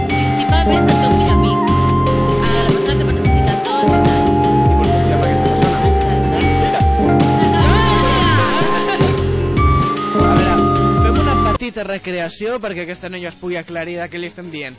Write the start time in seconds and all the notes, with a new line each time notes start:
Already playing: D3 G#3 D4 F4 F5
0.10 F1 D4 G5, ride
0.49 kick, ride
0.66 G#3 D4
0.72 F1 F4
0.76 F5
0.88 F4 G#5, snare, ride
1.10 F1 G4, snare
1.28 C2 G#4 C6, kick, ride
1.45 D6
1.50 C6
1.62 A#5
1.67 F1 C6, ride
1.89 ride
2.06 C5, ride
2.28 G#4, snare
2.46 ride
2.68 G4, snare
2.86 C2, ride
3.08 F2 F4
3.24 F1 A#3 D4 G5, kick, ride
3.48 snare
3.65 A#5, ride
3.70 G#5
3.83 G#3 D4
3.88 F1 F4, snare
3.93 F5
4.03 F4, snare, ride
4.25 F1 G4, ride
4.44 C2 G#4, ride
4.66 kick
4.84 F1 F5, ride
5.23 C5 G5, ride
5.45 G#4, snare
5.62 snare, ride
5.84 G4, kick
6.01 C2, ride
6.23 F2 F4
6.41 F1 D4 G5, ride
6.80 kick, ride
6.99 G#3 D4
7.03 F1 F4
7.09 F5
7.20 F4 G#5, snare, ride
7.41 F1 G4, snare
7.59 C2 G#4 C6, kick, ride
7.99 ride
8.21 G#1, ride
8.38 C5, ride
8.60 G#4, snare
8.78 ride
8.99 F1 G4, snare
9.17 F1, ride
9.39 F4
9.56 F1 D4 F5 D6, kick, ride
9.80 snare
9.96 D#6, ride
10.15 G#3 D4
10.19 F1 F4, snare
10.24 F5
10.36 F4, snare, ride
10.58 F1 G4, ride
10.75 C2 G#4, ride
10.97 kick
11.15 F1 D6 F6, ride